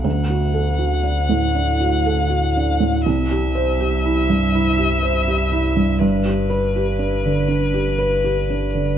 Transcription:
X:1
M:4/4
L:1/8
Q:1/4=80
K:Dmix
V:1 name="Violin"
f8 | e8 | B8 |]
V:2 name="Felt piano"
(3D,, F A (3F D A,, (3D F A (3F D A,, | (3C,, G c (3G E G,, (3E G c (3G E G,, | (3G,, G B (3G D D, (3D G B (3G D D, |]
V:3 name="Sub bass" clef=bass
D,,8 | C,,8 | G,,,8 |]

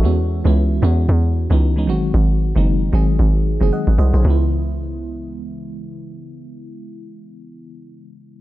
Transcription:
X:1
M:4/4
L:1/16
Q:"Swing 16ths" 1/4=114
K:C#m
V:1 name="FM electric piano"
A z12 z3 | z12 [df]2 [^Bd] [GB]- | [G^B] z12 z3 | z16 |]
V:2 name="FM electric piano"
[E,G,B,CF]2 z [E,G,B,CE]2 z [E,G,B,CF]4 z [E,G,B,CD]2 [E,G,B,CD] [D,F,G,^B,F]2- | [D,F,G,^B,F]2 z [D,F,G,B,D]2 z [D,F,G,B,G]4 z [D,F,G,B,G]2 z3 | [C,E,G,B,E]16- | [C,E,G,B,E]16 |]
V:3 name="Log drum bass" clef=bass
E,,3 C,,3 E,,2 E,,3 C,,3 G,,,2 | G,,,3 F,,,3 G,,,2 G,,,3 F,,, z G,,, ^B,,, =B,,, | C,,16- | C,,16 |]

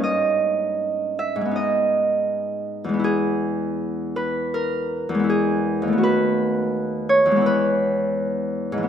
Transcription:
X:1
M:4/4
L:1/8
Q:1/4=81
K:Elyd
V:1 name="Harp"
d3 e d4 | G3 B A2 G2 | B3 c B4 |]
V:2 name="Harp"
[=G,,A,CD]4 [^G,,G,B,D]4 | [E,,G,B,E]6 [E,,G,B,E]2 | [D,,=A,B,F]4 [E,,G,B,E]4 |]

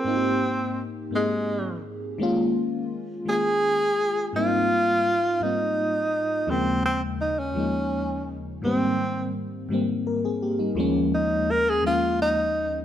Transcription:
X:1
M:6/8
L:1/16
Q:3/8=56
K:Ab
V:1 name="Tenor saxophone"
C4 z2 A,4 z2 | z6 A6 | F6 E6 | C2 C2 E D4- D z2 |
C4 z8 | z2 E2 B A F2 E4 |]
V:2 name="FM electric piano"
z12 | z12 | z12 | z12 |
z8 B [CA] [B,G] [G,E]- | [G,E] z8 z3 |]
V:3 name="FM electric piano"
[A,,B,CEFG]4 z2 [A,,B,CEA]4 z2 | [E,A,B,DF]4 z2 [E,A,B,DF]4 z2 | [A,,G,B,CE]4 z2 [A,,G,B,CF]4 z2 | [E,,D,F,A,B,]4 z2 [E,,F,A,B,E]4 z2 |
[A,,E,G,B,C]4 z2 [A,,E,G,B,C]4 z2 | [E,,F,A,B,D]4 z2 [E,,F,A,B,D]4 z2 |]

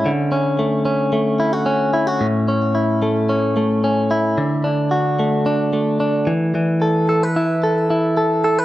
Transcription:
X:1
M:4/4
L:1/16
Q:1/4=111
K:A
V:1 name="Clean electric guitar"
D,2 C2 A,2 C2 A,2 E F C2 E F | A,,2 C2 E2 A,2 C2 A,2 C2 E2 | D,2 D2 F2 A,2 D2 A,2 D2 E,2 | E,2 A2 A B E2 A2 E2 A2 A B |]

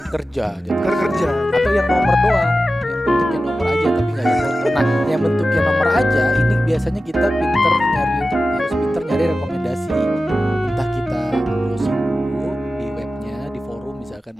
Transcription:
X:1
M:3/4
L:1/16
Q:"Swing" 1/4=153
K:Db
V:1 name="Clarinet"
z8 F2 G2 | ^G2 =B2 =d2 ^f2 ^g2 =e2 | f2 d2 B2 F4 z2 | z6 g2 f2 e2 |
d2 F2 A2 c2 d2 B2 | c8 z4 | (3c2 e2 a2 c'2 b2 a2 g2 | f2 d2 z8 |
z12 | z12 | z12 | z12 |]
V:2 name="Alto saxophone"
z12 | z12 | z8 z2 F2 | =A2 F3 z6 z |
z12 | z12 | z12 | z4 A3 B c4 |
F4 E4 G4 | F4 E2 C2 B,4 | A,12- | A,12 |]
V:3 name="Grand piano"
z6 [A,CEF]6 | z6 [^G,=B,=D^F]2 z4 | z6 [A,B,DF]6 | z2 [=A,CEF]2 z2 [A,CEF]6 |
[A,CDF]8- [A,CDF]2 z2 | [B,CEG]8- [B,CEG]2 z2 | [A,CEF]8- [A,CEF]2 z2 | [A,CEF]2 z2 [A,CEA]2 z2 [A,CEA]2 z2 |
z4 [A,B,DE]2 z2 [G,B,CA]2 z2 | z6 [B,CFG]6 | [D,A,CEF]12- | [D,A,CEF]12 |]
V:4 name="Upright bass" clef=bass
D,,4 F,,4 E,,4 | =E,,4 D,,4 =B,,,4 | B,,,4 C,,4 D,,4 | F,,4 =A,,4 C,4 |
B,,2 z2 A,,4 F,,4 | A,,,4 B,,,4 C,,2 z2 | D,,4 A,,,4 C,,4 | D,,2 z2 E,,2 z2 F,,4 |
G,,4 E,,4 A,,,4 | B,,,4 C,,4 A,,,4 | D,,12- | D,,12 |]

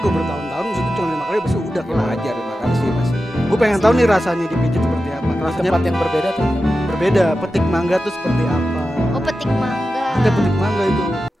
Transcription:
X:1
M:4/4
L:1/16
Q:1/4=127
K:Em
V:1 name="Violin"
g8 f4 g4 | [K:Am] c8 d8 | e8 g8 | f8 ^f8 |
^g8 e6 z2 | g8 f8 |]
V:2 name="Bandoneon"
[Be]12 z2 [DF]2 | [K:Am] [CE]2 [EG]4 [FA]4 [GB]4 [FA]2 | [E^G]6 [CE]2 [CE]4 z2 [E=G]2 | [FA]2 [GB]4 [FA]2 [D^F]2 [CE]4 [B,D]2 |
[B,E]3 [E^G]8 z3 [EG]2 | [CE]2 [EG]4 [FA]4 [GB]4 [FA]2 |]
V:3 name="String section"
[G,EF]2 z4 [G,EF]2 z4 [G,EF]2 z2 | [K:Am] [B,CA]2 z4 [B,CA]2 [B,DF]2 z2 [B,DF]2 z2 | [^G,DE]2 z4 [G,DE]2 [A,CE]2 z2 [A,CE]2 z2 | [A,FG]2 z4 [A,FG]2 [A,D^F]2 z2 [A,DF]2 z2 |
[^G,DE]2 z4 [G,DE]2 [G,DE]2 z2 [G,DE]2 z2 | [A,CG]2 z4 [A,CG]2 [G,B,F]2 z2 [G,B,F]2 z2 |]
V:4 name="Grand piano" clef=bass
[E,,E,G,B,F]2 z4 [B,,,B,,E,G,B,F]2 z4 [E,,E,G,B,F]2 z2 | [K:Am] [A,,,A,,C,A,B,E]2 z4 [E,,,E,,C,A,B,E]2 [B,,,B,,D,F,B,F]2 z2 [F,,,F,,D,F,B,F]2 z/2 ^C,,/2 D,,/2 ^D,,/2 | [E,,D,E,^G,B,E]2 z4 [B,,,B,,D,G,B,E]2 [E,,C,E,A,E]2 z2 [E,,C,E,A,E]2 z/2 D,,/2 ^D,,/2 E,,/2 | [F,,C,F,G,A,F]2 z4 [C,,C,G,A,F]2 [D,,D,^F,A,^F]2 z2 [A,,,A,,D,F,A,F]2 z2 |
[E,,D,E,^G,B,E]2 z4 [B,,,B,,D,G,B,E]2 [E,,D,E,G,B,E]2 z2 [B,,,B,,D,G,B,E]2 z2 | [A,,,A,,C,G,A,E]2 z4 [E,,,E,,C,G,A,E]2 [G,,,G,,D,G,B,F]2 z2 [D,,D,G,B,F]2 z/2 A,,,/2 _B,,,/2 z/2 |]
V:5 name="Double bass" clef=bass
E,,2 z4 B,,,2 z4 E,,2 z2 | [K:Am] A,,,2 z4 E,,,2 B,,,2 z2 F,,,2 D,,2 | E,,2 z4 B,,,2 E,,2 z2 E,,2 ^D,,2 | F,,2 z4 C,,2 D,,2 z2 A,,,2 z2 |
E,,2 z4 B,,,2 E,,2 z2 B,,,2 z2 | A,,,2 z4 E,,,2 G,,,2 z2 D,,2 _B,,,2 |]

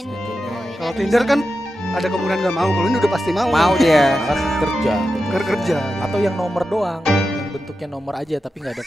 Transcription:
X:1
M:4/4
L:1/16
Q:1/4=137
K:Gm
V:1 name="Violin"
z f2 e d3 f g3 a b3 g | a3 b a3 d' b6 z2 | z g2 f e3 g a3 d' c' b2 a | a4 g8 z4 |
g2 z12 z2 |]
V:2 name="Violin"
c4 B12 | A4 c4 B4 d4 | e8 d4 c4 | d12- d2 z2 |
B2 z12 z2 |]
V:3 name="Viola"
z4 B,4 z4 B,4 | z4 D4 z4 D4 | E4 E4 E4 D2 C2 | B,4 B,8- B,2 z2 |
D2 z12 z2 |]
V:4 name="Cello" clef=bass
G,,4 z4 D,,4 z4 | ^F,,4 z4 G,,4 z4 | E,,8 C,,4 D,,4 | G,,12- G,,2 z2 |
G,,2 z12 z2 |]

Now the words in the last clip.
Gitu. Oh, ini Kalau Tinder bisa. kan ada kemungkinan nggak mau. Kalau ini udah pasti mau. Mau dia. Karena kan kerja jatuh. Ker- kerja. Atau yang nomor doang, yang bentuknya nomor aja tapi nggak ada